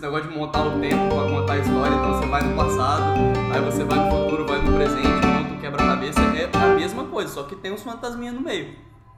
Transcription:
0.54 upright bass G1, steel-string acoustic guitar D3 G3 A#3 D4 G4, cuban tres A#3, high conga
0.73 steel-string acoustic guitar A#3 D4 G4, high conga
0.91 steel-string acoustic guitar D3 G3 A#3 D4 G4, cuban tres G4, high conga, claves
1.10 upright bass G2, cuban tres A#4, high conga
1.28 muted steel-string acoustic guitar stroke, high conga, claves
1.47 steel-string acoustic guitar A#3 D4 G4, cuban tres D4, high conga
1.66 upright bass C2, steel-string acoustic guitar D3 G3 A#3 D4 G4, cuban tres G4, high conga
1.85 steel-string acoustic guitar A#3 D4 G4, cuban tres C4, high conga
2.03 steel-string acoustic guitar C3 D#3 G3 C4 G4, high conga, claves
2.22 steel-string acoustic guitar G3 C4 G4, cuban tres D#4, high conga
2.41 steel-string acoustic guitar C3 D#3 G3 C4 G4, high conga
2.59 upright bass G2, cuban tres C5, high conga, claves
2.79 muted steel-string acoustic guitar stroke, high conga
2.97 steel-string acoustic guitar G3 C4 G4, cuban tres G4, high conga
3.16 upright bass A#1, steel-string acoustic guitar C3 D#3 G3 C4 G4, high conga, claves
3.35 steel-string acoustic guitar G3 C4 G4, cuban tres D4, high conga
3.53 steel-string acoustic guitar D3 G3 D4 G4, cuban tres A#3, high conga
3.72 steel-string acoustic guitar G3 D4 G4, high conga
3.91 steel-string acoustic guitar D3 G3 D4 G4, cuban tres G4, high conga, claves
4.10 upright bass D2, cuban tres A#4, high conga
4.29 muted steel-string acoustic guitar stroke, high conga, claves
4.47 steel-string acoustic guitar G3 D4 G4, cuban tres D4, high conga
4.65 upright bass D2, steel-string acoustic guitar D3 G3 D4 G4, cuban tres G4, high conga
4.85 steel-string acoustic guitar G3 D4 G4, cuban tres A3
5.03 upright bass D2, steel-string acoustic guitar F#3 A3 D4, cuban tres A3 D4 F#4, high conga, claves
5.22 upright bass D2, steel-string acoustic guitar F#3 A3 D4, cuban tres A3 D4 F#4, high conga, claves
5.78 upright bass D2, steel-string acoustic guitar F#3 A3 D4, cuban tres A3 D4 F#4, high conga, claves
6.16 upright bass D2, steel-string acoustic guitar F#3 A3 D4, cuban tres A3 D4 F#4, high conga, claves
6.53 upright bass G1, steel-string acoustic guitar G2 D3 G3 A#3 D4 G4, cuban tres G3 D4 G4, low conga, claves

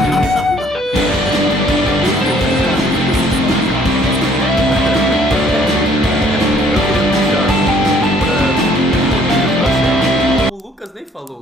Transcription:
Already playing: lead electric guitar F#5
0.04 picked electric bass F#1, distorted electric guitar D3 F#3, overdriven electric guitar A3 D4, kick, open hi-hat
0.23 kick, crash
0.58 lead electric guitar D5
0.75 lead electric guitar B4
0.93 picked electric bass G1, distorted electric guitar G2 D3 G3 B3 D4, kick, crash
1.09 distorted electric guitar G2 D3 G3, lead electric guitar D5
1.13 picked electric bass G1, distorted electric guitar B3 D4, kick, crash
1.31 picked electric bass G1, distorted electric guitar G2 D3 G3 B3 D4, snare, crash
1.49 picked electric bass G1, distorted electric guitar G2 D3 G3 B3 D4, crash
1.65 picked electric bass G1, distorted electric guitar G2 D3 G3 B3, lead electric guitar D5, kick, crash
1.69 distorted electric guitar D4
1.85 picked electric bass G1, distorted electric guitar G2 D3 G3 B3 D4, kick, crash
2.03 picked electric bass G1, distorted electric guitar G2 D3 G3 B3 D4, snare, crash
2.21 picked electric bass E1, distorted electric guitar G2 D3 G3 B3 D4, lead electric guitar C5, crash
2.39 picked electric bass F1, distorted electric guitar F2 C3 F3 A3 C4, kick, crash
2.58 picked electric bass F1, distorted electric guitar F2 C3 F3 A3 C4, kick, crash
2.77 picked electric bass F1, distorted electric guitar F2 C3 F3 A3 C4, snare, crash
2.95 picked electric bass F1, distorted electric guitar F2 C3 F3 A3 C4, crash
3.13 picked electric bass F1, distorted electric guitar F2 C3 F3 A3 C4, kick, crash
3.31 picked electric bass F1, distorted electric guitar F2 C3 F3 A3 C4, kick, crash
3.48 picked electric bass F1, distorted electric guitar F2 C3 F3 A3 C4, snare, crash
3.67 picked electric bass B1, distorted electric guitar F2 C3 F3 A3 C4, crash
3.85 picked electric bass C2, distorted electric guitar C3 G3 C4 E4, kick, crash
4.03 picked electric bass C2, distorted electric guitar C3 G3 C4 E4, kick, crash
4.21 picked electric bass C2, distorted electric guitar C3 G3 C4 E4, snare, crash
4.38 picked electric bass C2, distorted electric guitar C3 G3 C4 E4, lead electric guitar E5, crash
4.56 picked electric bass C2, distorted electric guitar C3 G3 C4 E4, kick, crash
4.75 picked electric bass C2, distorted electric guitar C3 G3 C4 E4, lead electric guitar E5, kick, crash
4.93 picked electric bass C2, distorted electric guitar C3 G3 C4 E4, snare, crash
5.11 picked electric bass D2, distorted electric guitar D3 F#3 A3 D4, crash
5.30 picked electric bass D2, distorted electric guitar D3 F#3 A3 D4, lead electric guitar D5, kick, crash
5.47 picked electric bass D2, distorted electric guitar D3 F#3 A3 D4, kick, crash
5.66 picked electric bass D2, distorted electric guitar D3 F#3 A3 D4, snare, crash
5.85 picked electric bass D2, distorted electric guitar D3 F#3 A3 D4, crash
6.03 picked electric bass D2, distorted electric guitar D3 F#3 A3 D4, kick, crash
6.20 picked electric bass D2, distorted electric guitar D3 F#3 A3 D4, kick, crash
6.38 picked electric bass D2, distorted electric guitar D3 F#3 A3 D4, snare, crash
6.57 picked electric bass D2, distorted electric guitar D3 F#3 A3 D4, crash
6.75 picked electric bass G1, distorted electric guitar G2 D3 G3 B3 D4, lead electric guitar D5, kick, crash
6.94 picked electric bass G1, distorted electric guitar G2 D3 G3 B3 D4, lead electric guitar D5, kick, crash
7.11 picked electric bass G1, distorted electric guitar G2 D3 G3 B3 D4, snare, crash
7.29 picked electric bass G1, distorted electric guitar G2 D3 G3 B3 D4, crash
7.48 picked electric bass G1, distorted electric guitar G2 D3 G3 B3 D4, lead electric guitar A5, kick, crash
7.66 picked electric bass G1, distorted electric guitar G2 D3 G3 B3 D4, lead electric guitar G5, kick, crash
7.84 picked electric bass G1, distorted electric guitar G2 D3 G3 B3 D4, snare, crash
8.02 picked electric bass G1, distorted electric guitar G2 D3 G3 B3 D4, lead electric guitar A5, crash
8.19 picked electric bass F1, distorted electric guitar F2 C3 F3 A3 C4, kick, crash
8.39 picked electric bass F1, distorted electric guitar F2 C3 F3 A3 C4, kick, crash
8.56 picked electric bass F1, distorted electric guitar F2 C3 F3 A3 C4, snare, crash
8.74 picked electric bass F1, distorted electric guitar F2 C3 F3 A3 C4, crash
8.92 picked electric bass F1, distorted electric guitar F2 C3 F3 A3 C4, kick, crash
9.11 picked electric bass F1, distorted electric guitar F2 C3 F3 A3 C4, kick, crash
9.28 picked electric bass F1, distorted electric guitar F2 C3 F3 A3 C4, lead electric guitar F5, snare, crash
9.46 picked electric bass F1, distorted electric guitar F2 C3 F3 A3 C4, lead electric guitar D5, crash
9.64 picked electric bass C2, distorted electric guitar C3 G3 C4 E4, lead electric guitar E5, kick, crash
9.82 picked electric bass C2, distorted electric guitar C3 G3 C4 E4, kick, crash
10.01 picked electric bass C2, distorted electric guitar C3 G3 C4 E4, snare, crash
10.19 picked electric bass C2, distorted electric guitar C3 G3 C4 E4, crash
10.36 picked electric bass C2, distorted electric guitar C3 G3 C4 E4, lead electric guitar E5, kick, crash

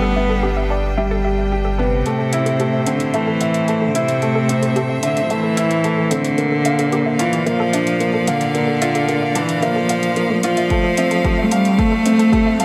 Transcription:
Already playing: analog synth bass G1, felt piano G3 B3 D4 D5, string quartet G3 D4 B4 G5, cello B3
0.02 synth arpeggio sound A4
0.16 felt piano B3, synth arpeggio sound E5
0.30 synth arpeggio sound A4
0.43 felt piano G3, synth arpeggio sound G4
0.57 synth arpeggio sound E5
0.70 felt piano D5, synth arpeggio sound A5
0.98 felt piano G3, synth arpeggio sound E5
1.11 synth arpeggio sound A4
1.24 felt piano G4, synth arpeggio sound E5
1.52 felt piano G4
1.65 synth arpeggio sound A4
1.78 cello C3, felt piano B3, synth arpeggio sound A4
2.06 string quartet A2, felt piano A3, closed hi-hat
2.15 string quartet A3
2.19 synth arpeggio sound A4
2.32 felt piano E4, synth arpeggio sound E5, closed hi-hat
2.46 synth arpeggio sound A4, string quartet C5, closed hi-hat
2.60 felt piano A3, synth arpeggio sound G4, closed hi-hat
2.73 synth arpeggio sound E5
2.86 cello D3, felt piano C4, synth arpeggio sound A5, closed hi-hat
3.00 closed hi-hat
3.14 cello E3, felt piano A3, synth arpeggio sound E5, closed hi-hat
3.27 synth arpeggio sound A4
3.41 synth arpeggio sound E5, felt piano E5, closed hi-hat
3.54 closed hi-hat
3.68 felt piano A3, closed hi-hat
3.82 synth arpeggio sound A4
3.88 cello D3
3.95 cello C3, felt piano E4, synth arpeggio sound A4, closed hi-hat
4.01 string quartet E5
4.08 closed hi-hat
4.22 felt piano A3, closed hi-hat
4.35 synth arpeggio sound A4
4.49 felt piano C4, synth arpeggio sound E5, closed hi-hat
4.63 synth arpeggio sound A4, closed hi-hat
4.76 felt piano A3, synth arpeggio sound G4, closed hi-hat
4.90 synth arpeggio sound E5
5.03 analog synth bass A1, cello D3, felt piano E5, synth arpeggio sound A5, closed hi-hat
5.17 closed hi-hat
5.23 cello F3
5.30 cello E3, felt piano A3, synth arpeggio sound E5, closed hi-hat
5.43 synth arpeggio sound A4
5.57 analog synth bass A1, felt piano E4, synth arpeggio sound E5, closed hi-hat
5.71 closed hi-hat
5.84 felt piano A3, closed hi-hat
5.98 synth arpeggio sound A4
6.11 cello D3, felt piano C4, synth arpeggio sound A4, closed hi-hat
6.25 closed hi-hat
6.38 string quartet A#2, felt piano A#3, closed hi-hat
6.52 synth arpeggio sound A4
6.65 analog synth bass A#1, synth arpeggio sound E5, felt piano F5, closed hi-hat
6.72 string quartet A#3 D5
6.79 synth arpeggio sound A4, closed hi-hat
6.92 felt piano A#3, synth arpeggio sound G4, closed hi-hat
7.06 synth arpeggio sound E5
7.16 cello E3, felt piano F4, string quartet F5, synth arpeggio sound A5, closed hi-hat
7.33 closed hi-hat
7.46 cello F3, felt piano A#3, synth arpeggio sound E5, closed hi-hat
7.60 synth arpeggio sound A4
7.73 felt piano D4, synth arpeggio sound E5, closed hi-hat
7.87 closed hi-hat
8.00 felt piano A#3, closed hi-hat
8.14 synth arpeggio sound A4
8.27 cello D3, synth arpeggio sound A4, felt piano F5, closed hi-hat
8.41 closed hi-hat
8.55 felt piano A#3, closed hi-hat
8.68 synth arpeggio sound A4
8.81 felt piano F4, synth arpeggio sound E5, closed hi-hat
8.95 synth arpeggio sound A4, closed hi-hat
9.09 felt piano A#3, synth arpeggio sound G4, closed hi-hat
9.22 synth arpeggio sound E5
9.35 cello E3, felt piano D4, synth arpeggio sound A5, closed hi-hat
9.49 closed hi-hat
9.62 cello F3, felt piano A#3, synth arpeggio sound E5, closed hi-hat
9.76 synth arpeggio sound A4
9.89 synth arpeggio sound C5, felt piano F5, closed hi-hat
10.03 closed hi-hat
10.16 felt piano A#3, closed hi-hat
10.30 synth arpeggio sound A3
10.43 analog synth bass A#1, cello F3, felt piano F4, closed hi-hat
10.57 synth arpeggio sound E5, closed hi-hat
10.70 string quartet F3, felt piano A3, kick, closed hi-hat
10.84 synth arpeggio sound A4
10.97 felt piano C4, synth arpeggio sound E5, closed hi-hat
11.08 string quartet C4, synth arpeggio sound A4, closed hi-hat
11.24 felt piano A3, synth arpeggio sound G4, kick, closed hi-hat
11.38 synth arpeggio sound E5
11.45 cello A3
11.51 cello G3, felt piano F5, synth arpeggio sound A5, closed hi-hat
11.65 closed hi-hat
11.78 cello A3, felt piano A3, kick, closed hi-hat
11.92 synth arpeggio sound A4
12.05 felt piano C4, string quartet A4, synth arpeggio sound E5, closed hi-hat
12.19 synth arpeggio sound A4, closed hi-hat
12.32 felt piano A3, synth arpeggio sound G4, kick, closed hi-hat
12.46 synth arpeggio sound E5
12.60 cello F3, felt piano F5, synth arpeggio sound A5, closed hi-hat

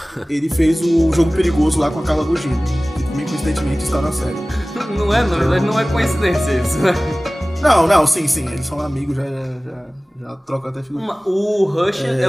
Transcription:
0.50 analog synth bass C#2, string section D#3 B3 C#4 F#4, tine electric piano G#3 C#4 D#4 F#4 B4, kalimba C#4, synth texture C#6, kick, shaker
0.69 shaker
0.81 open hi-hat, high conga, shaker
0.97 analog synth bass C#2, tine electric piano G#3 C#4 D#4 F#4 C#5, shaker
1.13 kalimba G#4, cross-stick, shaker
1.30 shaker
1.42 analog synth bass C#2, kalimba G#4, open hi-hat, shaker
1.59 high conga, shaker
1.74 kalimba F#4, kick, shaker
1.91 low conga, shaker
2.04 analog synth bass C#2, kick, open hi-hat, shaker
2.21 kick, shaker
2.35 kalimba C#4, cross-stick, shaker
2.51 analog synth bass C#2, high conga, shaker
2.66 kalimba D#4, open hi-hat, shaker
2.83 shaker
2.95 analog synth bass C#2, tine electric piano G#3 C#4 D#4 F#4 B4, kalimba F#4, kick, shaker
3.14 shaker
3.27 open hi-hat, high conga, shaker
3.42 analog synth bass C#2, tine electric piano G#3 C#4 D#4 F#4 C#5, shaker
3.57 kalimba G#4, cross-stick, shaker
3.74 shaker
3.87 analog synth bass C#2, kalimba G#4, open hi-hat, shaker
4.05 kick, high conga, shaker
4.18 kalimba C#4, shaker
4.35 low conga, shaker
4.49 analog synth bass C#2, kick, open hi-hat, shaker
4.67 shaker
4.80 cross-stick, shaker
4.96 analog synth bass C#2, high conga, shaker
5.10 kalimba D#4, open hi-hat, shaker
5.28 shaker
5.41 analog synth bass D#2, tine electric piano F#3 C#4 D#4 F4 A#4, string section F#3 F5, kalimba C#4, kick, shaker
5.58 shaker
5.71 open hi-hat, high conga, shaker
5.88 analog synth bass D#2, tine electric piano F#3 C#4 D#4 F4 C#5, shaker
6.02 kalimba F#4, nylon-string guitar C#5, cross-stick, shaker
6.19 shaker
6.33 analog synth bass D#2, kalimba F#4, nylon-string guitar D#5, open hi-hat, shaker
6.50 high conga, shaker
6.64 kalimba F4, nylon-string guitar C#5, kick, shaker
6.80 low conga, shaker
6.94 analog synth bass D#2, nylon-string guitar A#4, kick, open hi-hat, shaker
7.11 kick, shaker
7.24 kalimba C#4, nylon-string guitar C#5, cross-stick, shaker
7.41 analog synth bass D#2, high conga, shaker
7.56 kalimba D#4, open hi-hat, shaker
7.73 shaker
7.82 tine electric piano F#3, nylon-string guitar F5
7.86 analog synth bass D#2, tine electric piano C#4 D#4 F4 A#4, kalimba F4, nylon-string guitar D#5, kick, shaker
8.03 shaker
8.16 open hi-hat, high conga, shaker
8.32 analog synth bass D#2, tine electric piano F#3 C#4 D#4 F4 C#5, shaker
8.46 kalimba F#4, cross-stick, shaker
8.65 shaker
8.78 analog synth bass D#2, kalimba F#4, open hi-hat, shaker
8.95 kick, high conga, shaker
9.08 kalimba C#4, shaker
9.25 low conga, shaker
9.39 analog synth bass D#1, kalimba A#4, kick, open hi-hat, shaker
9.56 shaker
9.70 kalimba F#4, cross-stick, shaker
9.86 analog synth bass D#2, high conga, shaker
10.00 kalimba C#4, open hi-hat, shaker
10.17 shaker

